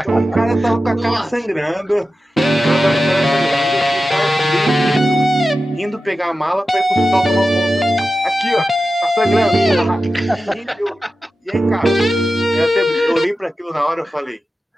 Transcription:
0.07 reed electric piano G2 A#3 D4 F4 A4
0.35 reed electric piano G2 A#3 D4 F4 A4
2.37 reed electric piano D#3 A#3 C#4 F4 G4, lead electric guitar F4 D5
2.64 reed electric piano D#3 A#3 C#4 F4 G4, lead electric guitar F4 D5
2.95 lead electric guitar F4 D5
3.23 lead electric guitar C#5 F5
3.52 lead electric guitar C#5 F5
3.81 lead electric guitar C#5 F5
4.11 lead electric guitar A#4 G5
4.39 lead electric guitar A#4 G5
4.66 reed electric piano D3 A3 C4 F4 F#4, lead electric guitar A4 F#5
4.94 reed electric piano D3 A3 C4 D4 F#4, lead electric guitar F#5
6.69 lead electric guitar F#5
6.96 reed electric piano G2 A#3 D4 F4 A4
7.24 reed electric piano G2 A#3 D4 F4 A4, lead electric guitar D5
7.82 lead electric guitar F5
7.99 lead electric guitar G5
8.70 lead electric guitar F5
9.25 reed electric piano G2 A#3 D4 F4 G4
9.53 reed electric piano G2 A#3 D4 F4 A4
11.54 reed electric piano G2 A#3 D4 F4 A4
11.83 reed electric piano G2 A#3 D4 F4 A#4, lead electric guitar G4
12.01 lead electric guitar A#4
13.16 lead electric guitar A#4

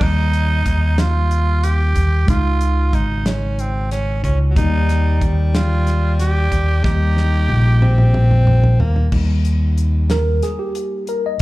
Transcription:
0.00 fingered electric bass D#2, tine electric piano G3 A#3 D#4, tenor saxophone D#4, kick, crash
0.33 closed hi-hat
0.66 fingered electric bass D#2, kick, closed hi-hat
0.98 tenor saxophone F4, snare, closed hi-hat
1.31 closed hi-hat
1.64 tenor saxophone G4, closed hi-hat
1.95 fingered electric bass D#2, kick, closed hi-hat
2.27 fingered electric bass C#2, tine electric piano C#3 G#3 D#4, tenor saxophone F4, kick, closed hi-hat
2.61 closed hi-hat
2.93 fingered electric bass G#1, tenor saxophone D#4, kick, closed hi-hat
3.26 tenor saxophone C#4, snare, closed hi-hat
3.59 tenor saxophone C4, closed hi-hat
3.91 tenor saxophone C#4, snare, closed hi-hat
4.24 fingered electric bass C#2, tenor saxophone C#4, kick, closed hi-hat
4.50 alto saxophone F#3
4.55 fingered electric bass D#2, tine electric piano G3 A#3 D#4, alto saxophone G3, tenor saxophone D#4, kick, closed hi-hat
4.89 snare, closed hi-hat
5.21 fingered electric bass D#2, kick, closed hi-hat
5.55 tenor saxophone F4, snare, closed hi-hat
5.87 snare, closed hi-hat
6.20 tenor saxophone G4, snare, closed hi-hat
6.52 fingered electric bass D#2, kick, closed hi-hat
6.83 fingered electric bass D#2, tine electric piano G3 A#3 D#4, alto saxophone D#4, tenor saxophone G4, kick, snare
7.17 snare
7.49 fingered electric bass A#1, high tom
7.82 alto saxophone C4, mid tom
7.98 mid tom
8.14 mid tom
8.31 mid tom
8.47 mid tom
8.64 floor tom
8.80 fingered electric bass D#2, alto saxophone A#3, floor tom
8.96 floor tom
9.12 fingered electric bass D#2, tine electric piano G3 A#3 D#4, kick, crash
9.45 closed hi-hat
9.78 closed hi-hat
10.10 tine electric piano A#4, snare, closed hi-hat
10.43 tine electric piano G#4, snare, closed hi-hat
10.59 tine electric piano G4
10.75 closed hi-hat
11.07 tine electric piano A#4, closed hi-hat
11.26 tine electric piano D#5

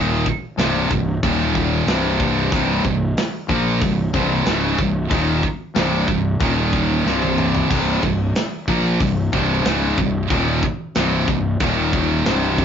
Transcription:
Already playing: fingered electric bass D#1, distorted electric guitar D#2 A#2 D#3
0.26 kick
0.58 fingered electric bass C1, distorted electric guitar C2 G2 C3, snare, open hi-hat
0.91 fingered electric bass C1, distorted electric guitar C2 G2, kick
1.23 fingered electric bass D#1, distorted electric guitar D#2 A#2 D#3, kick, open hi-hat
1.55 kick
1.87 fingered electric bass C1, distorted electric guitar C2 G2 C3, snare, open hi-hat
2.20 kick
2.52 fingered electric bass C1, distorted electric guitar C2 G2 C3, kick, open hi-hat
2.85 fingered electric bass C1, distorted electric guitar C2 G2, kick
3.17 snare, open hi-hat
3.48 fingered electric bass A#1, distorted electric guitar A#2 F3 A#3, kick
3.81 fingered electric bass C1, distorted electric guitar C2 G2, kick, open hi-hat
4.13 fingered electric bass C1, distorted electric guitar C2 G2 C3, kick
4.45 fingered electric bass C#1, distorted electric guitar C#2 G#2 C#3, snare, open hi-hat
4.79 fingered electric bass C1, distorted electric guitar C2 G2, kick
5.10 fingered electric bass D#1, distorted electric guitar D#2 A#2 D#3, kick, open hi-hat
5.43 kick
5.75 fingered electric bass C1, distorted electric guitar C2 G2 C3, snare, open hi-hat
6.08 fingered electric bass C1, distorted electric guitar C2 G2, kick
6.39 fingered electric bass D#1, distorted electric guitar D#2 A#2 D#3, kick, open hi-hat
6.73 kick
7.05 fingered electric bass C1, distorted electric guitar C2 G2 C3, snare
7.22 high tom
7.38 mid tom
7.55 floor tom
7.70 fingered electric bass C1, distorted electric guitar C2 G2 C3, kick, crash
8.03 fingered electric bass C1, distorted electric guitar C2 G2, kick
8.35 snare, open hi-hat
8.68 fingered electric bass A#1, distorted electric guitar A#2 F3 A#3, kick
9.00 fingered electric bass C1, distorted electric guitar C2 G2, kick, open hi-hat
9.32 fingered electric bass C1, distorted electric guitar C2 G2 C3, kick
9.65 fingered electric bass C#1, distorted electric guitar C#2 G#2 C#3, snare, open hi-hat
9.98 fingered electric bass C1, distorted electric guitar C2 G2, kick
10.30 fingered electric bass D#1, distorted electric guitar D#2 A#2 D#3, kick, open hi-hat
10.63 kick
10.95 fingered electric bass C1, distorted electric guitar C2 G2 C3, snare, open hi-hat
11.28 fingered electric bass C1, distorted electric guitar C2 G2, kick
11.60 fingered electric bass D#1, distorted electric guitar D#2 A#2 D#3, kick, open hi-hat
11.93 kick
12.26 fingered electric bass C1, distorted electric guitar C2 G2 C3, snare, open hi-hat
12.58 kick

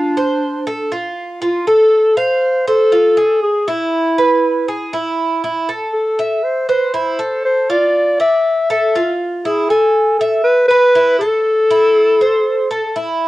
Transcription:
Already playing: clarinet D4, cuban tres F4
0.17 cuban tres C5
0.67 cuban tres A4
0.92 cuban tres F4
1.42 cuban tres F4, clarinet F4
1.67 cuban tres A4, clarinet A4
2.17 clarinet C5, cuban tres F5
2.67 clarinet A4, cuban tres C5
2.92 cuban tres F4
3.17 cuban tres G#4
3.43 clarinet G#4
3.68 cuban tres E4, clarinet E4
4.18 cuban tres B4
4.68 cuban tres G#4
4.93 cuban tres E4
5.44 cuban tres E4
5.69 cuban tres A4
5.93 clarinet A4
6.19 cuban tres E5
6.44 clarinet C5
6.69 clarinet B4, cuban tres C5
6.94 cuban tres E4, clarinet C5
7.19 cuban tres A4
7.45 clarinet C5
7.70 cuban tres F4, clarinet D5
8.20 cuban tres D5, clarinet E5
8.70 cuban tres A4, clarinet E5
8.95 cuban tres F4
9.45 cuban tres E4, clarinet G#4
9.70 clarinet A4, cuban tres G#5
10.19 clarinet A4, cuban tres E5
10.44 clarinet B4
10.68 clarinet B4, cuban tres B4
10.95 cuban tres E4
11.19 clarinet A4, cuban tres A4
11.71 cuban tres E4
12.21 cuban tres C5
12.71 cuban tres A4
12.96 cuban tres E4

